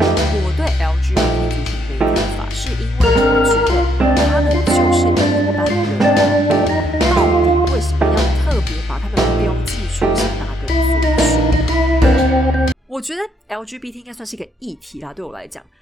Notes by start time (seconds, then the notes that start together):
Already playing: F2
0.00 F3 A3 D#4 G4, snare
0.17 D2, snare, hi-hat pedal, ride
0.66 C2, ride
1.15 A#1 F3 A3 D#4 G4, snare, hi-hat pedal, ride
1.51 ride
1.65 A1, ride
2.01 F3 A3 D#4 G4
2.16 G1, snare, hi-hat pedal, ride
2.51 ride
2.66 A#1, ride
3.00 A#4, kick, crash
3.15 G#1 G#3 C4 D4, hi-hat pedal
3.51 ride
3.66 C2 F4, ride
4.00 G#3 C4 D4
4.04 D4
4.16 D2 D4, snare, hi-hat pedal, ride
4.51 F4, ride
4.66 F2 G#3 C4 D4, ride
4.71 F4
5.16 G2 D4, snare, hi-hat pedal, ride
5.55 D4
5.66 G#2 F4, ride
5.83 snare
6.00 G#3 C4 D4, snare
6.04 D4
6.16 G2, snare, hi-hat pedal, ride
6.50 F3 A3 D#4 G4, ride
6.66 F2 D#4, ride
6.83 D#2
6.94 D#4
7.00 C2, snare, ride
7.05 F4
7.16 D#2 F3 A3 D#4 G4, hi-hat pedal
7.66 D2, ride
8.01 F3 A3 D#4 G4
8.16 C2, snare, hi-hat pedal, ride
8.51 kick, ride
8.67 A1, ride
9.17 A#1 F3 A3 D#4 G4, snare, hi-hat pedal, ride
9.67 F1, ride
10.02 F3 A3 D#4 G4
10.18 G1, snare, hi-hat pedal, ride
10.68 C2 E4, ride
11.02 D#4, ride
11.18 A#1 E3 A#3 D4 D#4, snare, hi-hat pedal, ride
11.52 D#4, kick, ride
11.68 C2 E4, ride
12.02 E3 A#3 C4 D4, kick, crash
12.17 D2, hi-hat pedal
12.54 C4
12.67 E2, ride